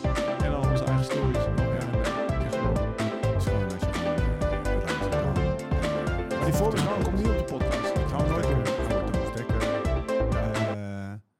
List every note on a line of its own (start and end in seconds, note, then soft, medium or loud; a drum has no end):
0.00 1.33 C3 medium
0.00 3.43 C4 medium
0.00 1.33 E4 medium
0.00 5.08 G4 medium
0.04 0.12 C2 loud
0.04 0.18 C4 medium
0.04 0.15 C4 medium
0.04 0.18 E4 medium
0.04 0.15 E4 medium
0.04 0.16 G4 medium
0.04 0.19 G4 medium
0.04 0.12 D5 medium
0.04 kick loud
0.16 0.32 D5 medium
0.16 muted clean electric guitar stroke soft
0.16 snare loud
0.16 clap loud
0.16 closed hi-hat loud
0.28 0.49 C4 medium
0.28 0.38 C4 medium
0.28 0.49 E4 medium
0.28 0.39 E4 medium
0.28 0.39 G4 medium
0.28 0.49 G4 medium
0.39 0.55 D2 medium
0.39 0.56 C4 medium
0.39 0.51 E4 medium
0.39 0.50 G4 medium
0.39 0.48 C5 medium
0.39 kick medium
0.39 closed hi-hat medium
0.51 muted clean electric guitar stroke soft
0.63 0.78 C2 loud
0.63 0.77 C4 medium
0.63 0.77 E4 medium
0.63 0.77 A4 medium
0.63 0.79 D5 medium
0.63 muted clean electric guitar stroke soft
0.63 kick medium
0.63 closed hi-hat medium
0.75 0.85 C4 medium
0.75 0.86 E4 medium
0.75 0.87 G4 medium
0.87 1.02 C2 loud
0.87 1.03 C4 medium
0.87 1.08 C4 medium
0.87 1.08 E4 medium
0.87 0.98 E4 medium
0.87 1.08 G4 medium
0.87 0.97 G4 medium
0.87 0.95 C5 medium
0.87 closed hi-hat medium
0.99 muted clean electric guitar stroke medium
1.11 1.19 C5 medium
1.11 snare loud
1.11 clap loud
1.11 closed hi-hat loud
1.22 1.30 C2 medium
1.22 1.33 C4 medium
1.22 1.33 E4 medium
1.22 1.33 G4 medium
1.22 muted clean electric guitar stroke medium
1.34 1.42 A1 loud
1.34 3.45 A3 medium
1.34 1.82 A3 medium
1.34 1.53 C4 medium
1.34 1.82 C4 medium
1.34 1.82 E4 medium
1.34 1.45 E4 loud
1.34 1.82 G4 medium
1.34 1.45 G4 loud
1.34 1.82 C5 medium
1.34 1.42 D5 medium
1.34 closed hi-hat medium
1.46 1.53 G#1 loud
1.46 muted clean electric guitar stroke soft
1.58 1.73 A1 loud
1.58 1.77 C4 medium
1.58 1.69 E4 medium
1.58 1.68 G4 loud
1.58 1.74 C5 loud
1.58 kick loud
1.58 closed hi-hat medium
1.69 muted clean electric guitar stroke soft
1.81 1.93 C4 medium
1.81 1.92 E4 medium
1.81 1.92 G4 medium
1.81 closed hi-hat medium
1.93 2.01 A1 loud
1.93 2.07 A3 medium
1.93 2.07 C4 medium
1.93 2.03 C4 medium
1.93 2.07 E4 medium
1.93 2.04 E4 medium
1.93 2.05 G4 medium
1.93 2.07 G4 medium
1.93 2.01 C5 medium
1.93 2.08 C5 medium
1.93 kick medium
2.05 2.24 C4 medium
2.05 2.16 E4 medium
2.05 2.15 G4 medium
2.05 2.21 D5 medium
2.05 snare loud
2.05 clap loud
2.05 closed hi-hat loud
2.17 2.38 A3 medium
2.17 2.38 C4 medium
2.17 2.38 E4 medium
2.17 2.38 G4 medium
2.17 2.38 C5 medium
2.17 muted clean electric guitar stroke medium
2.29 2.44 C2 medium
2.29 2.37 E5 medium
2.29 kick medium
2.29 closed hi-hat medium
2.40 2.51 C4 medium
2.40 2.51 E4 medium
2.40 2.52 G4 medium
2.52 2.66 A3 medium
2.52 2.66 C4 medium
2.52 2.66 E4 medium
2.52 2.67 G4 medium
2.52 2.67 B4 medium
2.52 2.68 C5 medium
2.52 muted clean electric guitar stroke soft
2.52 closed hi-hat medium
2.64 2.77 A1 loud
2.64 muted clean electric guitar stroke soft
2.76 2.91 A2 loud
2.76 2.97 A3 medium
2.76 2.97 C4 medium
2.76 2.97 E4 medium
2.76 2.97 G4 medium
2.76 2.97 B4 medium
2.76 2.84 D5 medium
2.76 kick medium
2.76 closed hi-hat medium
2.88 muted clean electric guitar stroke soft
2.99 3.07 A2 loud
2.99 3.08 E5 medium
2.99 muted clean electric guitar stroke soft
2.99 snare loud
2.99 clap loud
2.99 closed hi-hat loud
3.11 3.32 A3 medium
3.11 3.32 C4 medium
3.11 3.32 E4 medium
3.11 3.32 G4 medium
3.11 3.33 C5 medium
3.11 muted clean electric guitar stroke soft
3.23 3.31 A1 loud
3.23 3.42 C4 medium
3.23 3.34 E4 medium
3.23 3.34 G4 loud
3.23 3.31 C5 medium
3.23 closed hi-hat medium
3.35 3.43 F#1 loud
3.35 muted clean electric guitar stroke soft
3.46 3.62 G1 loud
3.46 3.66 B3 medium
3.46 5.11 B3 medium
3.46 3.68 D4 medium
3.46 5.11 D4 medium
3.46 3.58 D4 loud
3.46 3.68 G4 medium
3.46 3.57 G4 loud
3.46 3.63 B4 loud
3.46 3.68 B4 medium
3.46 kick loud
3.46 closed hi-hat medium
3.58 muted clean electric guitar stroke medium
3.70 muted clean electric guitar stroke soft
3.70 closed hi-hat medium
3.82 3.90 G1 loud
3.82 3.93 B3 medium
3.82 3.96 D4 medium
3.82 3.93 D4 medium
3.82 3.93 G4 medium
3.82 3.96 G4 medium
3.82 3.96 B4 medium
3.82 3.90 D5 medium
3.82 kick loud
3.94 4.10 D5 medium
3.94 muted clean electric guitar stroke soft
3.94 snare medium
3.94 clap loud
3.94 closed hi-hat loud
4.06 4.16 B3 medium
4.06 4.27 D4 medium
4.06 4.17 D4 medium
4.06 4.17 G4 loud
4.06 4.27 G4 medium
4.06 4.27 B4 medium
4.17 4.33 A1 loud
4.17 4.34 B3 medium
4.17 4.29 D4 medium
4.17 4.28 G4 medium
4.17 4.26 B4 medium
4.17 kick medium
4.17 closed hi-hat medium
4.29 muted clean electric guitar stroke medium
4.41 4.56 G1 loud
4.41 4.55 D4 medium
4.41 4.55 G4 medium
4.41 4.56 B4 medium
4.41 4.57 D5 medium
4.41 muted clean electric guitar stroke soft
4.41 kick medium
4.41 closed hi-hat medium
4.53 4.63 B3 medium
4.53 4.64 D4 medium
4.53 4.65 G4 medium
4.65 4.80 G1 loud
4.65 4.81 B3 medium
4.65 4.86 D4 medium
4.65 4.76 D4 medium
4.65 4.86 G4 medium
4.65 4.75 G4 medium
4.65 4.73 B4 medium
4.65 4.86 B4 medium
4.65 closed hi-hat medium
4.76 muted clean electric guitar stroke medium
4.89 4.97 B4 medium
4.89 snare loud
4.89 clap loud
4.89 closed hi-hat loud
5.00 5.08 G1 medium
5.00 5.11 D4 medium
5.00 5.12 G4 medium
5.00 5.12 B4 medium
5.00 muted clean electric guitar stroke medium
5.12 5.20 D2 loud
5.12 7.23 D3 medium
5.12 5.60 A3 medium
5.12 7.23 A3 medium
5.12 5.31 C4 medium
5.12 5.60 C4 medium
5.12 8.87 C4 medium
5.12 5.60 D4 medium
5.12 7.23 F4 loud
5.12 5.24 F4 medium
5.12 5.60 F4 medium
5.12 5.23 A4 loud
5.12 5.60 C5 medium
5.12 5.20 D5 medium
5.12 closed hi-hat medium
5.24 5.31 C#2 medium
5.24 muted clean electric guitar stroke soft
5.36 5.51 D2 loud
5.36 5.55 C4 medium
5.36 5.47 F4 medium
5.36 5.46 A4 loud
5.36 5.52 C5 loud
5.36 kick loud
5.36 closed hi-hat medium
5.48 muted clean electric guitar stroke medium
5.59 5.71 C4 medium
5.59 5.71 F4 medium
5.59 5.70 A4 medium
5.59 closed hi-hat medium
5.71 5.79 D2 loud
5.71 5.85 A3 medium
5.71 5.85 C4 medium
5.71 5.82 C4 medium
5.71 5.85 D4 medium
5.71 5.85 F4 medium
5.71 5.82 F4 medium
5.71 5.83 A4 medium
5.71 5.79 C5 medium
5.71 5.85 C5 medium
5.71 kick medium
5.83 6.02 C4 medium
5.83 5.94 F4 medium
5.83 5.94 A4 loud
5.83 5.99 D5 medium
5.83 snare loud
5.83 clap loud
5.83 closed hi-hat loud
5.95 6.16 A3 medium
5.95 6.16 C4 medium
5.95 6.16 D4 medium
5.95 6.16 F4 medium
5.95 6.16 C5 medium
5.95 muted clean electric guitar stroke soft
6.07 6.22 F2 medium
6.07 6.15 F5 medium
6.07 muted clean electric guitar stroke soft
6.07 kick medium
6.07 closed hi-hat medium
6.18 6.29 C4 medium
6.18 6.30 F4 medium
6.18 6.30 A4 medium
6.30 6.44 A3 medium
6.30 6.44 C4 medium
6.30 6.44 D4 medium
6.30 6.44 F4 medium
6.30 6.45 G4 medium
6.30 6.46 C5 medium
6.30 muted clean electric guitar stroke soft
6.30 closed hi-hat medium
6.42 6.50 D2 loud
6.42 muted clean electric guitar stroke soft
6.54 6.69 D3 loud
6.54 6.75 A3 medium
6.54 6.75 C4 medium
6.54 6.75 D4 medium
6.54 6.75 F4 medium
6.54 6.75 C5 medium
6.54 6.62 D5 medium
6.54 kick loud
6.54 closed hi-hat medium
6.66 muted clean electric guitar stroke soft
6.77 6.85 D3 loud
6.77 muted clean electric guitar stroke soft
6.77 snare loud
6.77 clap loud
6.77 closed hi-hat loud
6.89 7.10 A3 loud
6.89 7.10 C4 medium
6.89 7.10 D4 medium
6.89 7.10 F4 medium
6.89 7.10 C5 loud
6.89 muted clean electric guitar stroke medium
7.01 7.09 D2 loud
7.01 7.20 C4 medium
7.01 7.13 F4 loud
7.01 7.12 A4 loud
7.01 kick medium
7.01 closed hi-hat medium
7.13 7.20 B1 medium
7.13 muted clean electric guitar stroke soft
7.25 7.40 C2 loud
7.25 8.89 C3 medium
7.25 7.44 C4 medium
7.25 7.46 E4 medium
7.25 8.89 E4 medium
7.25 7.36 E4 medium
7.25 10.75 G4 medium
7.25 7.46 G4 medium
7.25 7.35 G4 loud
7.25 7.41 C5 loud
7.25 7.46 C5 medium
7.25 kick loud
7.25 closed hi-hat medium
7.37 muted clean electric guitar stroke soft
7.48 muted clean electric guitar stroke medium
7.48 closed hi-hat medium
7.60 7.68 C2 loud
7.60 7.71 C4 medium
7.60 7.74 E4 medium
7.60 7.71 E4 medium
7.60 7.72 G4 medium
7.60 7.74 G4 medium
7.60 7.74 C5 medium
7.60 7.68 D5 medium
7.60 kick loud
7.72 7.88 D5 medium
7.72 muted clean electric guitar stroke soft
7.72 snare medium
7.72 clap loud
7.72 closed hi-hat loud
7.84 7.94 C4 medium
7.84 8.05 E4 medium
7.84 7.95 E4 medium
7.84 7.95 G4 medium
7.84 8.05 G4 medium
7.84 8.05 C5 medium
7.96 8.11 D2 medium
7.96 8.12 C4 medium
7.96 8.07 E4 medium
7.96 8.06 G4 medium
7.96 8.04 C5 medium
7.96 kick medium
7.96 closed hi-hat medium
8.07 muted clean electric guitar stroke soft
8.19 8.34 C2 loud
8.19 8.33 E4 medium
8.19 8.33 G4 medium
8.19 8.33 C5 medium
8.19 8.35 D5 medium
8.19 muted clean electric guitar stroke soft
8.19 kick medium
8.19 closed hi-hat medium
8.31 8.42 C4 medium
8.31 8.42 E4 medium
8.31 8.43 G4 medium
8.43 8.58 C2 loud
8.43 8.59 C4 medium
8.43 8.64 E4 medium
8.43 8.54 E4 medium
8.43 8.64 G4 medium
8.43 8.54 G4 medium
8.43 8.51 C5 medium
8.43 8.64 C5 medium
8.43 closed hi-hat medium
8.55 muted clean electric guitar stroke soft
8.67 8.75 C5 medium
8.67 snare loud
8.67 clap loud
8.67 closed hi-hat loud
8.78 8.86 C2 medium
8.78 8.89 E4 medium
8.78 8.89 G4 medium
8.78 8.89 C5 medium
8.78 muted clean electric guitar stroke soft
8.90 8.98 A1 loud
8.90 9.37 A3 medium
8.90 10.75 A3 medium
8.90 9.09 C4 loud
8.90 9.37 C4 medium
8.90 10.75 C4 medium
8.90 9.38 E4 medium
8.90 9.02 E4 loud
8.90 9.38 G4 medium
8.90 9.01 G4 loud
8.90 9.38 C5 medium
8.90 8.98 D5 medium
8.90 closed hi-hat medium
9.02 9.09 G#1 medium
9.02 muted clean electric guitar stroke soft
9.14 9.29 A1 loud
9.14 9.33 C4 loud
9.14 9.25 E4 loud
9.14 9.24 G4 loud
9.14 9.30 C5 loud
9.14 kick loud
9.14 closed hi-hat medium
9.25 muted clean electric guitar stroke medium
9.37 9.49 C4 medium
9.37 9.48 E4 medium
9.37 9.48 G4 medium
9.37 closed hi-hat medium
9.49 9.57 A1 loud
9.49 9.63 A3 medium
9.49 9.63 C4 medium
9.49 9.59 C4 medium
9.49 9.63 E4 medium
9.49 9.60 E4 medium
9.49 9.61 G4 medium
9.49 9.63 G4 medium
9.49 9.57 C5 medium
9.49 9.63 C5 medium
9.49 kick loud
9.61 9.80 C4 medium
9.61 9.72 E4 medium
9.61 9.71 G4 loud
9.61 9.77 D5 medium
9.61 snare loud
9.61 clap loud
9.61 closed hi-hat loud
9.73 9.94 A3 medium
9.73 9.94 C4 medium
9.73 9.94 E4 medium
9.73 9.94 G4 medium
9.73 9.94 C5 medium
9.73 muted clean electric guitar stroke medium
9.84 10.00 C2 medium
9.84 9.93 E5 medium
9.84 muted clean electric guitar stroke soft
9.84 kick medium
9.84 closed hi-hat medium
9.96 10.07 C4 medium
9.96 10.07 E4 medium
9.96 10.08 G4 medium
10.08 10.22 A3 medium
10.08 10.22 C4 medium
10.08 10.22 E4 medium
10.08 10.22 G4 medium
10.08 10.24 C5 medium
10.08 10.22 C5 medium
10.08 muted clean electric guitar stroke soft
10.08 closed hi-hat medium
10.20 10.33 A1 loud
10.20 muted clean electric guitar stroke medium
10.32 10.47 A2 loud
10.32 10.53 A3 medium
10.32 10.53 C4 medium
10.32 10.53 E4 medium
10.32 10.53 G4 medium
10.32 10.53 C5 medium
10.32 10.40 D5 medium
10.32 kick medium
10.32 closed hi-hat medium
10.44 muted clean electric guitar stroke soft
10.55 10.63 A2 loud
10.55 10.63 E5 medium
10.55 muted clean electric guitar stroke soft
10.55 snare loud
10.55 clap loud
10.55 closed hi-hat loud
10.67 10.75 A3 medium
10.67 10.75 C4 medium
10.67 10.75 E4 medium
10.67 10.75 G4 medium
10.67 10.75 C5 medium
10.67 muted clean electric guitar stroke soft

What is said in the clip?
en dan onze eigen stories, nog her en der, tussendoor. Dus gewoon als je gewoon eh het Lauwers en Dam... het Maar die voorbeschouwing komt niet op de podcast. Dat gaan we nooit Dekker, doen. Ouder Thomas Dekker. Ja. Eh,